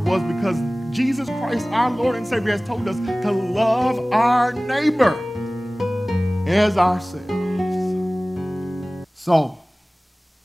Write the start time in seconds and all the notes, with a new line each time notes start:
0.06 A#2 F4
0.54 A#3
1.27 F3 D4
1.57 D#4
2.03 F4
2.32 G#2
2.77 A#2
3.06 B2 F#4
3.55 C#4
3.81 B4
4.56 G#4
5.03 A#4
5.35 A#2
5.80 G#2 B4
6.08 F#2 A#4
6.57 C#4
6.86 C#4
7.29 F#3 G#4
7.59 F#4
8.36 C#3
8.83 C#4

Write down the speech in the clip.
was because Jesus Christ, our Lord and Savior, has told us to love our neighbor as ourselves. So,